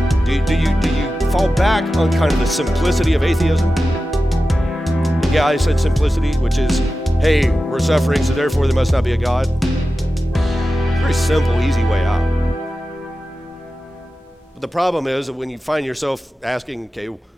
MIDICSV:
0, 0, Header, 1, 7, 480
1, 0, Start_track
1, 0, Key_signature, 1, "minor"
1, 0, Tempo, 731707
1, 1031, Time_signature, 4, 2, 24, 8
1, 9723, End_track
2, 0, Start_track
2, 0, Title_t, "Analog synth pad"
2, 0, Program_c, 0, 89
2, 0, Note_on_c, 0, 64, 78
2, 0, Note_on_c, 0, 67, 71
2, 0, Note_on_c, 0, 71, 73
2, 0, Note_on_c, 0, 79, 92
2, 1012, Note_off_c, 0, 79, 0
2, 1031, Note_on_c, 0, 78, 91
2, 2925, Note_off_c, 0, 71, 0
2, 2931, Note_off_c, 0, 78, 0
2, 2952, Note_on_c, 0, 72, 72
2, 2953, Note_on_c, 0, 79, 83
2, 6764, Note_off_c, 0, 67, 0
2, 6765, Note_off_c, 0, 64, 0
2, 6765, Note_off_c, 0, 72, 0
2, 6765, Note_off_c, 0, 79, 0
2, 6792, Note_on_c, 0, 64, 80
2, 6792, Note_on_c, 0, 71, 67
2, 6792, Note_on_c, 0, 79, 86
2, 6793, Note_on_c, 0, 67, 70
2, 9210, Note_off_c, 0, 64, 0
2, 9210, Note_off_c, 0, 67, 0
2, 9210, Note_off_c, 0, 71, 0
2, 9210, Note_off_c, 0, 79, 0
2, 9723, End_track
3, 0, Start_track
3, 0, Title_t, "Synth arpeggio sound"
3, 0, Program_c, 1, 84
3, 69, Note_on_c, 1, 64, 81
3, 134, Note_off_c, 1, 64, 0
3, 190, Note_on_c, 1, 67, 101
3, 297, Note_off_c, 1, 67, 0
3, 310, Note_on_c, 1, 52, 74
3, 417, Note_off_c, 1, 52, 0
3, 430, Note_on_c, 1, 55, 79
3, 544, Note_off_c, 1, 55, 0
3, 549, Note_on_c, 1, 59, 104
3, 614, Note_off_c, 1, 59, 0
3, 669, Note_on_c, 1, 64, 79
3, 776, Note_off_c, 1, 64, 0
3, 789, Note_on_c, 1, 67, 76
3, 896, Note_off_c, 1, 67, 0
3, 910, Note_on_c, 1, 52, 77
3, 974, Note_off_c, 1, 52, 0
3, 1031, Note_on_c, 1, 52, 81
3, 1137, Note_off_c, 1, 52, 0
3, 1150, Note_on_c, 1, 55, 101
3, 1257, Note_off_c, 1, 55, 0
3, 1269, Note_on_c, 1, 59, 78
3, 1334, Note_off_c, 1, 59, 0
3, 1390, Note_on_c, 1, 64, 102
3, 1454, Note_off_c, 1, 64, 0
3, 1511, Note_on_c, 1, 67, 100
3, 1574, Note_off_c, 1, 67, 0
3, 1631, Note_on_c, 1, 52, 76
3, 1737, Note_off_c, 1, 52, 0
3, 1751, Note_on_c, 1, 55, 73
3, 1857, Note_off_c, 1, 55, 0
3, 1870, Note_on_c, 1, 59, 78
3, 1934, Note_off_c, 1, 59, 0
3, 1990, Note_on_c, 1, 64, 80
3, 2054, Note_off_c, 1, 64, 0
3, 2110, Note_on_c, 1, 67, 105
3, 2217, Note_off_c, 1, 67, 0
3, 2231, Note_on_c, 1, 52, 75
3, 2337, Note_off_c, 1, 52, 0
3, 2351, Note_on_c, 1, 55, 75
3, 2464, Note_off_c, 1, 55, 0
3, 2470, Note_on_c, 1, 59, 101
3, 2534, Note_off_c, 1, 59, 0
3, 2590, Note_on_c, 1, 64, 74
3, 2697, Note_off_c, 1, 64, 0
3, 2711, Note_on_c, 1, 67, 75
3, 2817, Note_off_c, 1, 67, 0
3, 2832, Note_on_c, 1, 52, 71
3, 2895, Note_off_c, 1, 52, 0
3, 9723, End_track
4, 0, Start_track
4, 0, Title_t, "Electric grand piano"
4, 0, Program_c, 2, 2
4, 0, Note_on_c, 2, 52, 80
4, 0, Note_on_c, 2, 55, 76
4, 0, Note_on_c, 2, 59, 76
4, 0, Note_on_c, 2, 64, 93
4, 282, Note_off_c, 2, 52, 0
4, 282, Note_off_c, 2, 55, 0
4, 282, Note_off_c, 2, 59, 0
4, 282, Note_off_c, 2, 64, 0
4, 1030, Note_on_c, 2, 59, 74
4, 1030, Note_on_c, 2, 64, 92
4, 1031, Note_on_c, 2, 52, 83
4, 1031, Note_on_c, 2, 55, 77
4, 2201, Note_off_c, 2, 64, 0
4, 2202, Note_off_c, 2, 52, 0
4, 2202, Note_off_c, 2, 55, 0
4, 2202, Note_off_c, 2, 59, 0
4, 2951, Note_on_c, 2, 55, 73
4, 2951, Note_on_c, 2, 60, 75
4, 2951, Note_on_c, 2, 64, 85
4, 2952, Note_on_c, 2, 52, 82
4, 4122, Note_off_c, 2, 52, 0
4, 4122, Note_off_c, 2, 55, 0
4, 4122, Note_off_c, 2, 60, 0
4, 4122, Note_off_c, 2, 64, 0
4, 4871, Note_on_c, 2, 52, 78
4, 4871, Note_on_c, 2, 55, 70
4, 4871, Note_on_c, 2, 60, 72
4, 4871, Note_on_c, 2, 64, 90
4, 6042, Note_off_c, 2, 52, 0
4, 6042, Note_off_c, 2, 55, 0
4, 6042, Note_off_c, 2, 60, 0
4, 6042, Note_off_c, 2, 64, 0
4, 6791, Note_on_c, 2, 52, 77
4, 6791, Note_on_c, 2, 59, 72
4, 6791, Note_on_c, 2, 64, 87
4, 6792, Note_on_c, 2, 55, 72
4, 9209, Note_off_c, 2, 52, 0
4, 9209, Note_off_c, 2, 59, 0
4, 9209, Note_off_c, 2, 64, 0
4, 9210, Note_off_c, 2, 55, 0
4, 9723, End_track
5, 0, Start_track
5, 0, Title_t, "Analog synth bass"
5, 0, Program_c, 3, 38
5, 71, Note_on_c, 3, 28, 100
5, 288, Note_off_c, 3, 28, 0
5, 310, Note_on_c, 3, 28, 81
5, 528, Note_off_c, 3, 28, 0
5, 550, Note_on_c, 3, 28, 77
5, 659, Note_off_c, 3, 28, 0
5, 790, Note_on_c, 3, 28, 80
5, 1008, Note_off_c, 3, 28, 0
5, 1031, Note_on_c, 3, 28, 95
5, 1139, Note_off_c, 3, 28, 0
5, 1271, Note_on_c, 3, 40, 80
5, 1488, Note_off_c, 3, 40, 0
5, 1510, Note_on_c, 3, 28, 99
5, 1619, Note_off_c, 3, 28, 0
5, 1751, Note_on_c, 3, 28, 80
5, 1968, Note_off_c, 3, 28, 0
5, 1991, Note_on_c, 3, 28, 94
5, 2208, Note_off_c, 3, 28, 0
5, 2230, Note_on_c, 3, 28, 80
5, 2448, Note_off_c, 3, 28, 0
5, 2472, Note_on_c, 3, 28, 83
5, 2580, Note_off_c, 3, 28, 0
5, 2711, Note_on_c, 3, 28, 80
5, 2929, Note_off_c, 3, 28, 0
5, 2951, Note_on_c, 3, 28, 97
5, 3060, Note_off_c, 3, 28, 0
5, 3191, Note_on_c, 3, 40, 82
5, 3409, Note_off_c, 3, 40, 0
5, 3431, Note_on_c, 3, 28, 94
5, 3540, Note_off_c, 3, 28, 0
5, 3671, Note_on_c, 3, 28, 81
5, 3888, Note_off_c, 3, 28, 0
5, 3911, Note_on_c, 3, 28, 98
5, 4128, Note_off_c, 3, 28, 0
5, 4152, Note_on_c, 3, 28, 82
5, 4369, Note_off_c, 3, 28, 0
5, 4392, Note_on_c, 3, 28, 75
5, 4500, Note_off_c, 3, 28, 0
5, 4633, Note_on_c, 3, 28, 81
5, 4849, Note_off_c, 3, 28, 0
5, 4871, Note_on_c, 3, 28, 93
5, 4980, Note_off_c, 3, 28, 0
5, 5111, Note_on_c, 3, 40, 80
5, 5328, Note_off_c, 3, 40, 0
5, 5351, Note_on_c, 3, 28, 98
5, 5459, Note_off_c, 3, 28, 0
5, 5592, Note_on_c, 3, 28, 75
5, 5809, Note_off_c, 3, 28, 0
5, 5831, Note_on_c, 3, 28, 100
5, 6049, Note_off_c, 3, 28, 0
5, 6071, Note_on_c, 3, 28, 77
5, 6289, Note_off_c, 3, 28, 0
5, 6313, Note_on_c, 3, 28, 84
5, 6529, Note_off_c, 3, 28, 0
5, 6551, Note_on_c, 3, 28, 87
5, 6768, Note_off_c, 3, 28, 0
5, 6791, Note_on_c, 3, 28, 93
5, 8204, Note_off_c, 3, 28, 0
5, 9723, End_track
6, 0, Start_track
6, 0, Title_t, "Impact"
6, 0, Program_c, 4, 103
6, 0, Note_on_c, 4, 60, 69
6, 1031, Note_off_c, 4, 60, 0
6, 9723, End_track
7, 0, Start_track
7, 0, Title_t, "Drums"
7, 69, Note_on_c, 9, 42, 97
7, 71, Note_on_c, 9, 36, 109
7, 135, Note_off_c, 9, 42, 0
7, 136, Note_off_c, 9, 36, 0
7, 310, Note_on_c, 9, 42, 67
7, 375, Note_off_c, 9, 42, 0
7, 430, Note_on_c, 9, 42, 63
7, 495, Note_off_c, 9, 42, 0
7, 550, Note_on_c, 9, 38, 114
7, 550, Note_on_c, 9, 42, 93
7, 615, Note_off_c, 9, 38, 0
7, 615, Note_off_c, 9, 42, 0
7, 790, Note_on_c, 9, 42, 70
7, 856, Note_off_c, 9, 42, 0
7, 910, Note_on_c, 9, 42, 68
7, 976, Note_off_c, 9, 42, 0
7, 1029, Note_on_c, 9, 42, 97
7, 1031, Note_on_c, 9, 36, 115
7, 1095, Note_off_c, 9, 42, 0
7, 1097, Note_off_c, 9, 36, 0
7, 1270, Note_on_c, 9, 42, 69
7, 1336, Note_off_c, 9, 42, 0
7, 1391, Note_on_c, 9, 42, 68
7, 1456, Note_off_c, 9, 42, 0
7, 1511, Note_on_c, 9, 38, 119
7, 1511, Note_on_c, 9, 42, 99
7, 1576, Note_off_c, 9, 38, 0
7, 1576, Note_off_c, 9, 42, 0
7, 1751, Note_on_c, 9, 42, 65
7, 1816, Note_off_c, 9, 42, 0
7, 1870, Note_on_c, 9, 42, 68
7, 1936, Note_off_c, 9, 42, 0
7, 1992, Note_on_c, 9, 36, 117
7, 1992, Note_on_c, 9, 42, 92
7, 2057, Note_off_c, 9, 36, 0
7, 2057, Note_off_c, 9, 42, 0
7, 2231, Note_on_c, 9, 42, 67
7, 2297, Note_off_c, 9, 42, 0
7, 2352, Note_on_c, 9, 42, 65
7, 2417, Note_off_c, 9, 42, 0
7, 2471, Note_on_c, 9, 38, 115
7, 2471, Note_on_c, 9, 42, 92
7, 2536, Note_off_c, 9, 38, 0
7, 2536, Note_off_c, 9, 42, 0
7, 2712, Note_on_c, 9, 42, 72
7, 2777, Note_off_c, 9, 42, 0
7, 2831, Note_on_c, 9, 42, 67
7, 2897, Note_off_c, 9, 42, 0
7, 2952, Note_on_c, 9, 36, 113
7, 2952, Note_on_c, 9, 42, 88
7, 3017, Note_off_c, 9, 36, 0
7, 3017, Note_off_c, 9, 42, 0
7, 3192, Note_on_c, 9, 42, 62
7, 3257, Note_off_c, 9, 42, 0
7, 3313, Note_on_c, 9, 42, 63
7, 3378, Note_off_c, 9, 42, 0
7, 3432, Note_on_c, 9, 38, 119
7, 3432, Note_on_c, 9, 42, 88
7, 3498, Note_off_c, 9, 38, 0
7, 3498, Note_off_c, 9, 42, 0
7, 3672, Note_on_c, 9, 42, 64
7, 3738, Note_off_c, 9, 42, 0
7, 3792, Note_on_c, 9, 42, 63
7, 3858, Note_off_c, 9, 42, 0
7, 3912, Note_on_c, 9, 36, 115
7, 3912, Note_on_c, 9, 42, 86
7, 3978, Note_off_c, 9, 36, 0
7, 3978, Note_off_c, 9, 42, 0
7, 4152, Note_on_c, 9, 42, 64
7, 4217, Note_off_c, 9, 42, 0
7, 4273, Note_on_c, 9, 42, 65
7, 4339, Note_off_c, 9, 42, 0
7, 4392, Note_on_c, 9, 38, 116
7, 4392, Note_on_c, 9, 42, 90
7, 4458, Note_off_c, 9, 38, 0
7, 4458, Note_off_c, 9, 42, 0
7, 4633, Note_on_c, 9, 42, 67
7, 4698, Note_off_c, 9, 42, 0
7, 4752, Note_on_c, 9, 42, 62
7, 4818, Note_off_c, 9, 42, 0
7, 4871, Note_on_c, 9, 42, 85
7, 4872, Note_on_c, 9, 36, 114
7, 4937, Note_off_c, 9, 36, 0
7, 4937, Note_off_c, 9, 42, 0
7, 5112, Note_on_c, 9, 42, 60
7, 5178, Note_off_c, 9, 42, 0
7, 5231, Note_on_c, 9, 42, 62
7, 5297, Note_off_c, 9, 42, 0
7, 5351, Note_on_c, 9, 38, 115
7, 5351, Note_on_c, 9, 42, 86
7, 5417, Note_off_c, 9, 38, 0
7, 5417, Note_off_c, 9, 42, 0
7, 5591, Note_on_c, 9, 42, 59
7, 5657, Note_off_c, 9, 42, 0
7, 5712, Note_on_c, 9, 42, 60
7, 5778, Note_off_c, 9, 42, 0
7, 5831, Note_on_c, 9, 36, 112
7, 5832, Note_on_c, 9, 42, 87
7, 5897, Note_off_c, 9, 36, 0
7, 5897, Note_off_c, 9, 42, 0
7, 6071, Note_on_c, 9, 42, 61
7, 6137, Note_off_c, 9, 42, 0
7, 6192, Note_on_c, 9, 42, 58
7, 6258, Note_off_c, 9, 42, 0
7, 6311, Note_on_c, 9, 38, 115
7, 6311, Note_on_c, 9, 42, 84
7, 6377, Note_off_c, 9, 38, 0
7, 6377, Note_off_c, 9, 42, 0
7, 6551, Note_on_c, 9, 42, 65
7, 6617, Note_off_c, 9, 42, 0
7, 6670, Note_on_c, 9, 42, 61
7, 6736, Note_off_c, 9, 42, 0
7, 6790, Note_on_c, 9, 49, 79
7, 6791, Note_on_c, 9, 36, 89
7, 6856, Note_off_c, 9, 49, 0
7, 6857, Note_off_c, 9, 36, 0
7, 9723, End_track
0, 0, End_of_file